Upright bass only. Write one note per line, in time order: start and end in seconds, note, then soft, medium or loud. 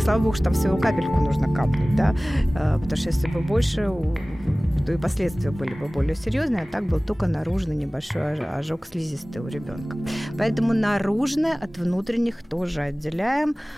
0.10 0.28 A1 medium
0.40 0.59 D2 medium
0.70 0.79 C2 medium
1.13 1.52 D2 loud
1.61 1.91 A1 loud
1.91 2.00 D2 loud
2.04 2.52 D2 medium
2.52 2.71 A1 loud
2.82 3.01 D2 medium
3.12 3.21 C2 medium